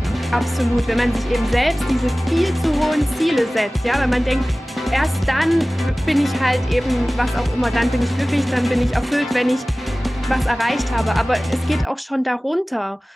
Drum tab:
HH |x-x-x-x-x-x-x-x-|x-x-xxxxxxxxxxxx|x-x-x-x-x-x-x-x-|x-x-xxxxx-xxxxx-|
SD |-o--oo---oo-o--o|---oo---oo--oooo|-o--oo---oo-o--o|---oo-------o---|
BD |o-------o-------|o---------------|o-------o-------|o-------o------o|

HH |x-x-x-x-x-x-x-x-|x-x-xxxxxxxxxxx-|x-x-x-x-x-x-x-x-|x-x-xxxxx-xxxxx-|
SD |-o--oo---oo-o--o|---oo-ooooooooo-|-o--oo---oo-o--o|---oo-------o---|
BD |o-------o-------|o--------------o|o-------o-------|o-------o------o|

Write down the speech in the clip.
Ne? Absolut, wenn man sich eben selbst diese viel zu hohen Ziele setzt, ja, weil man denkt, erst dann bin ich halt eben, was auch immer, dann bin ich glücklich, dann bin ich erfüllt, wenn ich was erreicht habe. Aber es geht auch schon darunter.